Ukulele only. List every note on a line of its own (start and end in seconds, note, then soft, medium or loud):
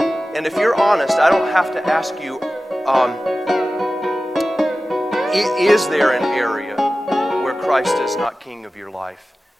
0.00 0.53 E4 medium
0.00 0.52 F#4 medium
0.00 0.52 A#4 medium
0.00 0.52 C#5 medium
0.52 0.74 E4 soft
0.52 0.75 F#4 soft
0.52 0.74 C#5 medium
0.75 1.07 E4 medium
0.75 1.08 F#4 medium
0.75 1.07 A#4 medium
0.75 1.06 C#5 medium
1.08 1.30 E4 soft
1.08 1.30 F#4 soft
1.08 1.29 C#5 medium
1.30 1.62 D#4 medium
1.30 1.62 F#4 medium
1.30 1.62 B4 medium
1.30 1.60 C#5 medium
1.62 1.84 D#4 soft
1.62 1.84 F#4 soft
1.62 1.84 C#5 medium
1.84 2.72 D#4 medium
1.84 2.71 F#4 medium
1.84 2.74 B4 medium
1.84 2.69 C#5 medium
2.71 2.93 D#4 soft
2.71 2.93 F#4 soft
2.71 2.93 C#5 soft
2.93 3.26 D#4 medium
2.93 3.26 F#4 medium
2.93 3.26 B4 medium
2.93 3.25 C#5 medium
3.26 3.46 D#4 soft
3.26 3.47 F#4 medium
3.26 3.48 C#5 medium
3.47 3.80 D#4 medium
3.47 3.79 F#4 medium
3.47 3.80 A#4 medium
3.47 3.78 B4 medium
3.79 4.02 D#4 soft
3.79 4.02 F#4 medium
3.79 4.02 B4 medium
4.02 4.90 D#4 medium
4.02 4.90 F#4 medium
4.02 4.93 A#4 medium
4.02 4.89 B4 medium
4.90 5.11 D#4 soft
4.90 5.12 F#4 medium
4.90 5.12 B4 medium
5.11 5.45 D#4 medium
5.11 5.44 F#4 medium
5.11 5.44 A#4 medium
5.11 5.42 B4 medium
5.44 5.66 D#4 soft
5.44 5.65 F#4 soft
5.44 5.66 B4 medium
5.66 5.98 C#4 medium
5.66 5.98 F#4 medium
5.66 5.99 A#4 medium
5.66 5.97 C#5 medium
5.98 6.19 C#4 soft
5.98 6.20 F#4 medium
5.98 6.20 C#5 medium
6.20 7.08 C#4 medium
6.20 7.08 F#4 medium
6.20 7.30 A#4 medium
6.20 7.06 C#5 medium
7.08 7.29 C#4 soft
7.08 7.30 F#4 medium
7.08 7.30 C#5 medium
7.30 7.63 C#4 medium
7.30 7.63 F#4 medium
7.30 7.63 A#4 medium
7.30 7.62 C#5 medium
7.63 7.85 C#4 soft
7.63 7.85 F#4 medium
7.63 7.85 C#5 medium
7.85 8.18 D#4 medium
7.85 8.18 G#4 medium
7.85 8.17 A#4 medium
7.85 8.17 B4 medium
8.18 8.25 D#4 medium
8.18 8.25 G#4 medium
8.18 8.25 B4 medium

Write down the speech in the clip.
and if you're honest, I don't have to ask you. Um, is there an area where Christ is not king of your life?